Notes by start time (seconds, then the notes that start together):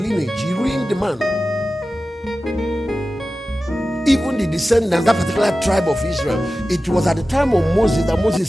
0.06 G#2
0.10 A#4
0.28 C#5
0.37 A#2
0.56 G#3 C#4 F#4 A#4
0.68 C#3 C#5
1.00 A#2
1.19 F#3 C4 F4 G#4 D#5
1.30 G#2
1.61 C#2
1.83 A#4
1.92 D#2
2.23 D2 A#4
2.43 A#3 D#4 G#4 C5
2.54 C#2 A#4
2.86 G#1 G#3 C#4 F#4 G#4 A#4
3.17 A#1 C#5
3.48 C2
3.61 D5
3.67 F3 A#3 D#4 A#4 D#5
3.79 C#2
4.10 D#2 F3 A#3 D#4 G#4
4.41 D#2
4.61 muted upright bass stroke
4.72 F2
4.92 E3 A#3 D#4 F#4 B4
5.03 F#2 C#5
5.35 E2 G#3 C#4 F#4 A#4 E5
5.65 D#2
5.69 D#5
5.96 C#2
6.19 C#5
6.27 B1 E3 A#3 D#4 F#4 C#5
6.46 muted upright bass stroke
6.58 A#1
6.89 G#1 G#3 C#4 F#4 A#4
7.20 E1
7.42 B4
7.51 F#1 C#5
7.82 G#1 E3 A#3 D#4 F#4 E5
8.13 D#2 D#5
8.32 F#3 B3 E4 F#4